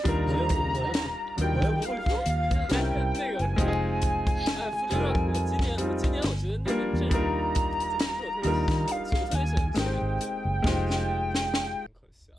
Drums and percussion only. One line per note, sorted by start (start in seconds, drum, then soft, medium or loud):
0.05 kick loud
0.05 closed hi-hat medium
0.49 kick medium
0.49 closed hi-hat medium
0.75 closed hi-hat soft
0.94 snare loud
0.94 closed hi-hat medium
1.38 closed hi-hat medium
1.62 kick loud
1.62 closed hi-hat soft
1.82 closed hi-hat medium
2.06 kick medium
2.06 snare soft
2.26 closed hi-hat medium
2.51 kick loud
2.51 closed hi-hat soft
2.69 snare loud
2.69 closed hi-hat medium
3.15 closed hi-hat medium
3.39 closed hi-hat soft
3.58 kick loud
3.58 closed hi-hat medium
4.02 kick medium
4.02 closed hi-hat medium
4.27 kick loud
4.27 closed hi-hat soft
4.46 snare loud
4.46 closed hi-hat medium
4.91 closed hi-hat medium
5.15 kick loud
5.35 closed hi-hat medium
5.59 kick medium
5.59 snare soft
5.78 closed hi-hat medium
6.04 kick loud
6.04 closed hi-hat soft
6.22 snare loud
6.22 closed hi-hat medium
6.68 closed hi-hat medium
7.11 kick loud
7.11 closed hi-hat medium
7.55 kick medium
7.55 closed hi-hat medium
7.80 closed hi-hat soft
7.99 snare loud
7.99 closed hi-hat medium
8.43 closed hi-hat medium
8.68 kick loud
8.68 snare soft
8.68 closed hi-hat soft
8.88 closed hi-hat medium
9.12 kick medium
9.12 snare soft
9.31 closed hi-hat medium
9.57 kick loud
9.57 closed hi-hat soft
9.75 snare loud
9.75 closed hi-hat medium
10.21 closed hi-hat medium
10.64 kick loud
10.64 snare medium
10.90 snare medium
11.35 snare medium
11.54 snare medium